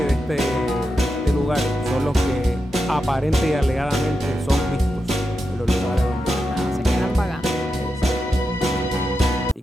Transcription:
Already playing: B2 D#4 F#4 B4
0.09 D#2, kick, closed hi-hat
0.38 C#2 D#4 F#4 B4, snare, closed hi-hat
0.52 D#4 B4
0.68 B1 B3 G#4, closed hi-hat
0.82 A#3 F#4, closed hi-hat
0.97 F#3 D#4 F#4 B4, kick, snare, closed hi-hat
1.12 D#3 B3
1.27 A#1, kick, closed hi-hat
1.42 G#1
1.55 G#1 D#4 F#4 A#4, snare, closed hi-hat
1.65 B4
1.85 G1 B2, snare, closed hi-hat
2.00 closed hi-hat
2.15 F#1 F#2 C#4 F#4 A#4, kick, snare, closed hi-hat
2.44 B1, kick, closed hi-hat
2.73 A#1 C#4 F#4 A#4, snare, closed hi-hat
3.03 G#1, closed hi-hat
3.32 C#4 F#4 A#4, kick, snare, closed hi-hat
3.62 F#1, kick, closed hi-hat
3.76 E1
3.91 G#1 E2 C#4 F#4 A#4, snare, closed hi-hat
4.20 G1 E2, snare, closed hi-hat
4.49 F#1 F#2 C#4 F#4 G#4, kick, snare, closed hi-hat
4.57 A#4
4.79 A#1, kick, closed hi-hat
5.08 G#1 C#4 F#4 A#4, snare, closed hi-hat
5.38 F#1, closed hi-hat
5.68 F#2 C#4 F#4 A#4, kick, snare, closed hi-hat
5.82 G#3 E4
5.97 C#2 A#3 F#4, kick, closed hi-hat
6.12 C#4 A#4
6.26 C#2 C#4 F#4 G#4 A#4, snare, closed hi-hat
6.41 A#3 F#4
6.56 C2 F#2, snare, closed hi-hat
6.85 B1 B2 D#4 F#4 B4 B5, kick, snare, closed hi-hat
7.14 E2, kick, closed hi-hat
7.43 D#2 C#4 F#4 B4, snare, closed hi-hat
7.50 D#4
7.73 C#2, closed hi-hat
8.02 D#4 F#4 A#4, kick, snare, closed hi-hat
8.09 B4
8.32 B1, kick, closed hi-hat
8.47 A#1
8.61 C#2 F#2 D#4 F#4 B4, snare, closed hi-hat
8.91 C2 F#2, closed hi-hat
9.19 B1 B2 D#4 F#4 B4, kick, snare, closed hi-hat

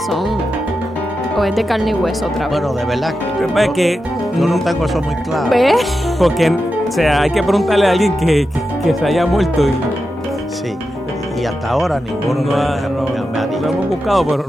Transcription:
Already playing: G2 C#3 F3 A#3 C6
0.11 A#5, cowbell, high bongo, high conga, low timbale
0.25 C2 A#5, cowbell, high bongo, high conga, low agogo
0.39 E3 G#3 A#3, cowbell, low bongo, high conga, high timbale
0.53 E2, high conga, high timbale, low agogo
0.67 F2, cowbell, high conga, low timbale, low agogo
0.81 low bongo, high conga, low timbale
0.96 G3 G#3 D#4, low agogo
1.10 high conga, low agogo
1.17 G3 G#3 C4
1.24 high conga, low timbale, low agogo
1.31 G3 G#3 D#4
1.37 F2, high conga
1.52 G#3, high conga, low agogo
1.66 C3, high conga
1.79 C2 D#3, high conga, low timbale, low agogo
1.94 G3 G#3 A#3, high conga, low agogo
2.08 D#3 A3 A#3 D4, high conga, low agogo
2.22 C3, high conga, low agogo
2.29 D#3 A#3 D4
2.36 D#3, high conga, low timbale
2.43 D#3 A#3 D4
2.50 F2 G3, high conga, low agogo
2.65 A3, high conga
2.78 C4, high conga, low agogo
2.92 A#1, high conga, low timbale, low agogo
3.06 G3 A3 D#4, high conga
3.20 G#3 C4 C#4, high conga, low agogo
3.34 G4, high conga, low agogo
3.42 G#3 C4 C#4
3.48 D#4, high conga, low timbale, low agogo
3.56 G#3 C4 C#4
3.62 A#2 D4, high conga
3.77 C#4, high conga, low agogo
3.91 A#3, high conga
4.05 G2 C4, high conga, low timbale, low agogo
4.19 G#3 C4 C#4, high conga, low agogo
4.33 F3 A#3 C#4, high conga, low agogo
4.47 F3, high conga, low agogo
4.54 F3 A#3 C#4
4.61 high conga, low timbale
4.69 F3 A#3 C#4
4.75 C2, high conga, low agogo
4.89 C4, high conga, high timbale
5.03 A#3, high conga, low agogo
5.17 F2 C4, high conga, low agogo
5.31 G3 A#3 E4, high conga, low timbale
5.45 G#3 D#4 G4, cowbell, high conga, low agogo
5.59 D#4, cowbell, high conga, low agogo
5.67 G#3 D#4 G4
5.74 cowbell, high conga, low timbale, low agogo
5.81 G#3 D#4 G4
5.87 C2, high conga
6.02 F4, cowbell, high conga, low agogo
6.16 D#4, high conga
6.29 G1 F4, cowbell, high conga, low timbale, low agogo
6.44 G#3 D#4 G4, high conga, low agogo
6.58 A#3 C#4 F4, cowbell, high conga, low agogo
6.72 A4, high conga, low agogo
6.79 A#3 C#4 F4
6.86 cowbell, high conga, low timbale
6.94 A#3 C#4 G4
7.00 C2, cowbell, high conga, low agogo
7.14 G4, cowbell, high conga
7.29 F4, high conga, low agogo
7.42 F2 G4, cowbell, high conga, low timbale, low agogo
7.56 A#3 E4 G4, high conga
7.70 G#3 D#4 G4, cowbell, high conga, low agogo
7.85 A#4, cowbell, high conga, low agogo
7.92 G#3 D#4 G4
7.99 cowbell, high conga, low timbale, low agogo
8.06 G#3 D#4 G4
8.12 D2, high conga
8.27 cowbell, high conga, low agogo
8.41 high conga
8.54 G1, cowbell, high conga, low timbale, low agogo
8.69 C4 D4 E4 F#4, high conga, low agogo
8.83 A#3 C#4 F4, cowbell, high conga, low agogo
8.97 D#4, high conga, low agogo
9.04 A#3 C#4 G4
9.11 F4, cowbell, high conga, low timbale
9.19 A#3 C#4 F4
9.25 C2, cowbell, high bongo, high conga, low agogo
9.35 high bongo
9.39 E4, cowbell, high conga
9.53 high bongo, high conga, high timbale, low agogo
9.63 low bongo
9.67 F2, cowbell, high conga, low timbale, low agogo
9.73 low bongo
9.82 G3 G#3 A#3 E4, high conga, low timbale
9.91 low bongo
9.96 G3 G#3 A#3 D#4, high bongo, high conga, high timbale
10.10 C4, high bongo, high conga
10.17 G3 G#3 D#4
10.24 C#4, high bongo, high conga, high timbale
10.31 G3 G#3 D#4
10.38 G#2 D#4, high bongo, high conga, high timbale
10.52 high bongo, high conga
10.66 C4, high conga
10.80 C2, high bongo, low bongo, high conga, high timbale
10.95 G3 G#3 D#4, high bongo
11.09 D#3 G3 A#3 D4, high bongo, high conga, high timbale
11.23 high bongo, high conga, high timbale
11.31 D#3 A#3 D4
11.37 high bongo, high conga
11.45 D#3 A#3 D#4
11.51 F2, high bongo, high timbale
11.65 high bongo, high conga, high timbale
11.80 high conga, high timbale
11.93 A#1, high bongo, low bongo, high conga
12.08 G3 A3 D#4, high bongo, high conga, high timbale
12.22 G#3 A#3 C4 C#4, high bongo, high conga, high timbale
12.37 C4, high bongo, high conga
12.44 G#3 C4 C#4
12.50 C#4, high bongo, high conga, high timbale
12.58 G#3 C4 C#4
12.64 F2 A#3, high bongo, high timbale
12.79 C#4, high bongo, high conga
12.93 high conga
13.07 G2, high bongo, low bongo, high conga, high timbale, low timbale
13.21 G#3 A#3 C4 C#4, high bongo, high conga
13.34 F3 A#3 C#4, high bongo, high conga, high timbale
13.44 high timbale
13.49 D#4, high bongo, high conga
13.54 F3 A#3 C#4, low timbale
13.62 C#4, high bongo, high conga, high timbale
13.70 F3 A#3 C#4, low timbale
13.77 C2, high bongo, high conga
13.82 low timbale
13.91 C4, high bongo, high conga
14.01 low timbale
14.06 high conga
14.11 low timbale
14.20 F2, high bongo, low bongo, high conga, low timbale
14.29 low timbale

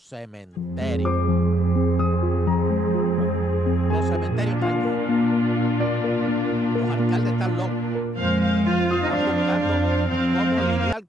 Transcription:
0.57 F2 F3 C4 G#4
0.81 G#3
1.05 F4 C5 D6
1.28 F3
1.76 C4
1.99 F3 D#6
2.23 F4
2.47 F3 A#5
2.71 G#3
2.94 F4
3.18 F3
3.66 C4
3.90 F3 G#5
4.14 F4
4.37 A#2 A#3 D4 F4
4.62 D4 F4 F5
4.85 A#4
5.09 A#3
5.57 F4
5.80 A#3 D5
6.04 A#4
6.28 A#3
6.51 D4
6.75 A#4
6.99 A#3
7.48 F4
7.71 A#3
7.95 A#4
8.18 F2 G#3 C5 F5
8.42 C5 F5
8.66 F2 F4 C5 F5
8.90 F4 C5 F5 D#6
9.03 D#4
9.13 F2 D4 C5 F5
9.37 C5 F5
9.61 F2 C5 F5
9.84 C5 F5
10.08 F2 C4 C5 F5
10.33 C5 F5
10.56 F2 A#3 C5 F5
10.80 C5 F5

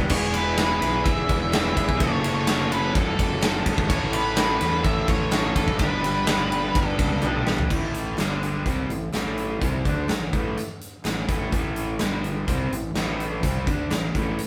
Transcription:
Already playing: G3 B3
0.10 E1 E2 B2 E3 B3 E4 C#5, kick, crash
0.14 G#4
0.33 E4 G#4 B4, ride
0.37 E3 B3
0.57 E2 B2 E3 B3 E4 G#4, snare, clap, ride
0.81 B1 E3 B3 E4 G#4, snare, ride
1.04 E1 E3 B3 E4 E5, kick, ride
1.09 G#4
1.29 E1 E3 B3 E4 G#4, kick, ride
1.51 E3 B3 E4 E5, snare, clap, ride
1.56 G#4
1.76 E1 E3 B3 E4 G#4, kick, ride
1.89 B1, kick
1.99 F#1 F#2 C#3 F#3 A3 C#4 C#5, kick, ride
2.03 F#4 A4
2.23 A3 C#4 F#4 A4, ride
2.28 F#3
2.34 C#5
2.47 F#2 C#3 F#3 A3 C#4 F#4 A4, snare, clap, ride
2.71 F#3 A3 C#4 F#4 A4 B4, ride
2.95 F#1 F#3 A3 C#4 F#4 A4, kick, ride
3.18 F#1 F#3 A3 C#4 F#4, kick, ride
3.42 F#3 A3 C#4 F#4 A4, snare, clap, ride
3.65 F#1 A3 C#4 F#4 A4, kick, ride
3.69 F#3
3.78 G#1, kick
3.89 A1 A2 E3 A3 C#4 E4 C#5, kick, ride
3.93 A4
4.13 A3 C#4 E4 A4 B4, ride
4.37 A2 E3 A3 C#4 E4 A4, snare, clap, ride
4.59 E2 A3 C#4 E4 A4, snare, ride
4.84 A1 E3 A3 C#4 E4 E5, kick, ride
5.07 A1 A2 E3 A3 C#4 E4 C#5, kick, ride
5.31 E3 A3 C#4 E4, snare, clap, ride
5.35 A4
5.55 A1 A3 C#4 E4 A4, kick, ride
5.68 F#1, kick
5.79 G1 G2 D3 G3 B3 D4 G4 B4, kick, ride
6.02 G3 B3 D4 G4, ride
6.26 G2 D3 G3 B3 D4 G4, snare, clap, ride
6.49 G3 B3 D4 G4, ride
6.73 G1 D3 G3 B3 D4, kick, ride
6.87 A4
6.97 C#2 G2 D3 G3 B3 D4, kick, ride
7.21 B1 D3 G3 B3 D4, clap, high tom
7.25 G4
7.45 A1 G3 B3 D4 G4, snare
7.58 floor tom
7.69 A1 A2 E3 A3, kick, crash
7.94 closed hi-hat
8.18 G1 G2 D3 G3, snare, clap, closed hi-hat
8.43 closed hi-hat
8.65 C2 C3 G3 C4, kick, closed hi-hat
8.89 A1 A2 E3, closed hi-hat
9.13 A1 A2 E3 A3, snare, clap, closed hi-hat
9.38 closed hi-hat
9.61 C2 C3 G3 C4, kick, closed hi-hat
9.85 D2 D3 A3 D4, kick, closed hi-hat
10.08 A1 A2 E3, snare, clap, closed hi-hat
10.33 A1 A2 E3 A3, kick, closed hi-hat
10.57 closed hi-hat
10.81 closed hi-hat
11.04 A1 A2 E3, snare, clap, closed hi-hat
11.28 A1 A2 E3 A3, kick, closed hi-hat
11.52 A1 A2 E3 A3, kick, closed hi-hat
11.76 closed hi-hat
11.99 G1 G2 D3 G3, snare, clap, closed hi-hat
12.24 closed hi-hat
12.47 C2 C3 G3 C4, kick, closed hi-hat
12.71 A1 A2 E3, closed hi-hat
12.94 A1 A2 E3 A3, snare, clap, closed hi-hat
13.20 closed hi-hat
13.43 C2 C3 G3 C4, kick, closed hi-hat
13.67 D2 D3 A3 D4, kick, closed hi-hat
13.90 A1 A2 E3, snare, clap, closed hi-hat
14.14 A1 A2 E3 A3, kick, closed hi-hat
14.39 closed hi-hat

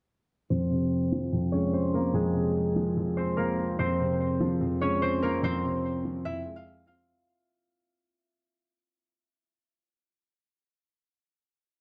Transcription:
0.50 F2 C4 C5
0.70 C3
1.12 F3
1.33 F2
1.52 G#3 C#4 C#5
1.73 C4 C5
1.94 A#3 C4 A#4
2.14 F2 G#3 G#4
2.35 C3
2.76 F3
2.97 F2
3.17 G#3 C4 C5
3.37 A#3 A#4
3.58 C4
3.79 F2 C4 C5
4.00 C3
4.40 F3
4.61 F2
4.81 G#3 C#4 C#5
5.02 C4 C5
5.22 A#3 C4 A#4
5.43 F2 C4 C5
5.64 C3
6.05 F3
6.25 F2 E4 E5
6.46 G#3
6.56 F4 F5
6.87 C4 F4 F5

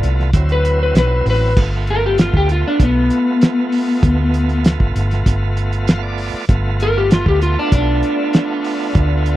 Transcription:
Already playing: A3 B3 F4 D5
0.03 C2, closed hi-hat
0.20 snare
0.33 D2 F#3 C4 E4, kick, closed hi-hat
0.49 B4, closed hi-hat
0.65 closed hi-hat
0.83 B4
0.95 B1 B4, snare, closed hi-hat
1.26 A1, open hi-hat
1.30 B4
1.56 G1 A3 B3 F4, kick, crash
1.87 A#4, closed hi-hat
2.06 G4
2.18 F4, snare, closed hi-hat
2.33 D2 G4, kick
2.49 F4, closed hi-hat
2.68 D4
2.80 B1 B3, kick, closed hi-hat
3.10 closed hi-hat
3.41 snare, closed hi-hat
3.72 open hi-hat
4.03 D2, kick, closed hi-hat
4.34 closed hi-hat
4.49 closed hi-hat
4.64 snare, closed hi-hat
4.80 G1, kick
4.95 G1, closed hi-hat
5.11 snare, closed hi-hat
5.26 G1, kick, closed hi-hat
5.57 closed hi-hat
5.73 closed hi-hat
5.87 F5, snare, closed hi-hat
6.03 D5
6.18 open hi-hat
6.34 muted fingered electric bass stroke
6.49 G1 A3 B3 F4, kick, closed hi-hat
6.80 A#4, closed hi-hat
6.98 G4
7.11 F4, snare, closed hi-hat
7.26 D2 G4, kick
7.42 F4, closed hi-hat
7.59 D4
7.72 B1 D4, kick, closed hi-hat
8.03 closed hi-hat
8.33 snare, closed hi-hat
8.64 open hi-hat
8.95 D2, kick, closed hi-hat
9.26 closed hi-hat

